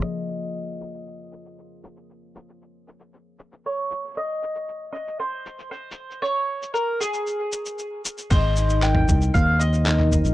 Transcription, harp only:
X:1
M:4/4
L:1/8
Q:1/4=116
K:Ab
V:1 name="Harp"
z8 | z8 | z8 | z8 |
A, E B2 C C [CEB] E |]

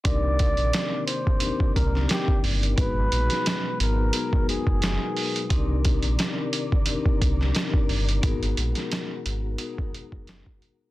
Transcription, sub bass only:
X:1
M:4/4
L:1/16
Q:"Swing 16ths" 1/4=88
K:Ablyd
V:1 name="Sub bass" clef=bass
C,,3 B,,, z6 C,,2 z2 G,,,2 | A,,,2 B,,, z3 A,,,2 z3 _G,,,2 z3 | C,,3 B,,, z6 C,,2 z2 G,,,2 | A,,,2 B,,, z3 A,,,2 z3 _G,,,2 z3 |]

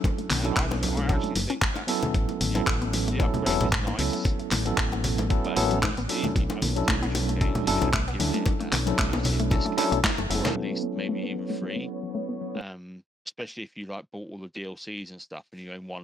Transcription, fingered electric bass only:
X:1
M:4/4
L:1/16
Q:"Swing 16ths" 1/4=114
K:A
V:1 name="Fingered electric bass" clef=bass
z2 B,,, z B,,,4- B,,, z F,,, z4 z | A,,, z A,,, z A,,,4- A,,, z E,,, A,,,3 C,, z | z2 A,,, z A,,,4- A,,, z A,,,3 A,,, z2 | B,,, z B,,, z B,,,4- B,,, z F,,, B,,,3 D,, z |
z2 B,,, z B,,,4- B,,, z2 B,,, z F,,, F,,, z | z16 |]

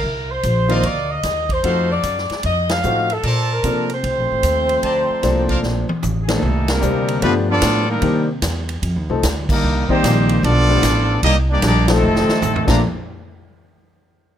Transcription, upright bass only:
X:1
M:4/4
L:1/8
Q:"Swing" 1/4=150
K:Bb
V:1 name="Upright bass" clef=bass
C,,2 B,,,2 D,,2 E,,2 | F,,2 _G,, z F,,2 A,,2 | B,,2 C,2 (3C,, B,,, A,,, E,,2 | D,, z C,,2 B,,, z A,,,2 |
C,,2 D,,2 G,,2 A,,2 | C,2 =E,,2 (3F,, _E,, C,, D,,2 | C,, z B,,,2 =B,,,2 A,,,2 | C,,2 B,,,2 F,,, z A,,, B,,, |
z8 |]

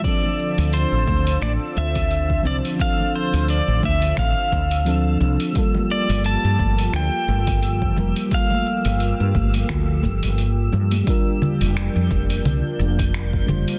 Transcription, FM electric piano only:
X:1
M:4/4
L:1/8
Q:"Swing 16ths" 1/4=87
K:Dm
V:1 name="FM electric piano"
[F,CDA]6- [F,CDA] [F,CDc] | [F,CDA]6 [F,CDA]2 | [G,B,FA]6- [G,B,FA] [G,B,FB] | [G,B,FA]6 z2 |
[G,DFB]6- [G,DFB] [G,DFc] |]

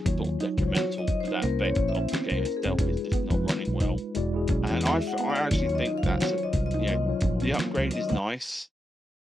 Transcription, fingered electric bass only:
X:1
M:4/4
L:1/16
Q:"Swing 16ths" 1/4=88
K:Ebdor
V:1 name="Fingered electric bass" clef=bass
E,,2 z D,, z4 C,,2 B,,,2 z C,, z =E,,, | F,,, z2 F,, z _C,,2 z =E,,,2 =B,,, =E,,2 z3 | E,,2 z D,, z2 C,,4 B,,,2 z D,, z =D,, |]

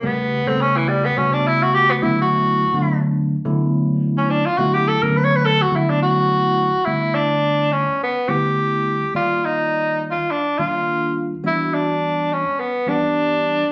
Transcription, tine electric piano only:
X:1
M:4/4
L:1/16
Q:"Swing 16ths" 1/4=105
K:Glyd
V:1 name="Tine electric piano"
[C,G,A,B,G]3 [C,G,A,B,A]4 z [C,G,A,B,F]6 [D,F,A,B,E]2- | [D,F,A,B,E]2 z [D,F,A,B,D]4 z [D,F,A,B,E]6- [D,F,A,B,E] z | [D,F,A,B,E]3 [D,F,A,B,C]4 z [D,F,A,B,E]6- [D,F,A,B,E] z | [D,G,A,B,E]6- [D,G,A,B,E] z3 [D,G,A,B,E]4- [D,G,A,B,E] z |
[_E,G,_B,=Fd]6- [E,G,B,Fd] z3 [E,G,B,DF]4- [E,G,B,DF] z | [E,G,B,DF]6- [E,G,B,DF] z3 [E,G,B,DG]4- [E,G,B,DG] z |]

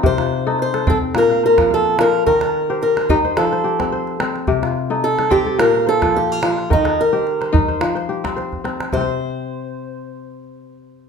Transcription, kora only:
X:1
M:4/4
L:1/16
Q:"Swing 16ths" 1/4=108
K:Fmix
V:1 name="Kora"
[EG] F2 A2 A C3 f c2 f3 z | B a2 c2 c E c2 c G2 c3 z | G F2 A2 A C A2 f c2 f3 z | B A2 c2 c E c2 c G2 c3 z |
[C,Cc]16 |]
V:2 name="Kora" clef=bass
C,2 z E2 z C2 B,,2 z F,2 z F,2 | E,2 z G2 z E2 F,2 z C2 z C2 | C,2 z E2 z C2 B,,2 z F,2 z F,2 | E,2 z G2 z E2 F,2 z C2 z C2 |
z16 |]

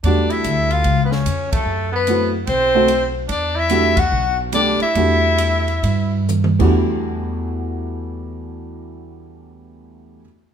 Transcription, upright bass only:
X:1
M:4/4
L:1/8
Q:"Swing" 1/4=140
K:Em
V:1 name="Upright bass" clef=bass
E,,2 D,,2 ^C,,2 ^E,,2 | F,,4 B,,,4 | E,,4 B,,,3 z | E,,4 G,,3 E,,- |
E,,8- | E,,8 |]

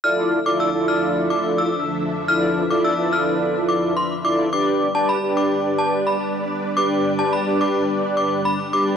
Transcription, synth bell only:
X:1
M:4/4
L:1/16
Q:1/4=107
K:Ddor
V:1 name="Synth bell"
f'2 z d' e'2 f' z2 d' z e'2 z3 | f' z2 d' e'2 f' z3 d'2 c' z d' z | d'2 z a b2 d' z2 a z b2 z3 | d' z2 a b2 d' z3 d'2 b z d' z |]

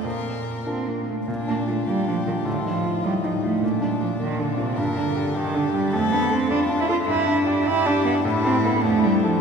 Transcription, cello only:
X:1
M:6/8
L:1/16
Q:3/8=103
K:Bb
V:1 name="Cello"
B,6 C2 B,2 A,2 | z2 B,2 A,2 G,2 F,2 E,2 | D,2 F,4 G,2 F,2 A,2 | z2 G,2 F,2 E,2 D,2 C,2 |
B,,2 D,4 E,2 D,2 G,2 | [K:Ddor] A,2 B,2 C2 D3 E F2 | E4 D2 E2 D2 B,2 | z2 C2 B,2 A,2 G,2 F,2 |]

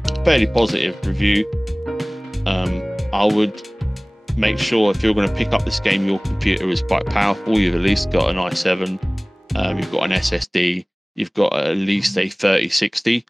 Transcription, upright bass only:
X:1
M:4/4
L:1/16
Q:"Swing 16ths" 1/4=92
K:Fm
V:1 name="Upright bass" clef=bass
C,,4 z2 C,,2 z2 E,,2 z2 A,,,2 | B,,,3 z4 C,, z2 C,,2 z2 G,,,2 | A,,,4 z2 A,,,2 z2 B,,,2 z2 G,,,2 | F,,,3 z4 A,,, z2 A,,,2 z2 B,,,2 |]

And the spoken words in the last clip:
fairly positive review. Um, I would make sure if you're going to pick up this game, your computer is quite powerful. You've at least got an i7, um, you've got an SSD, you've got at least a 3060,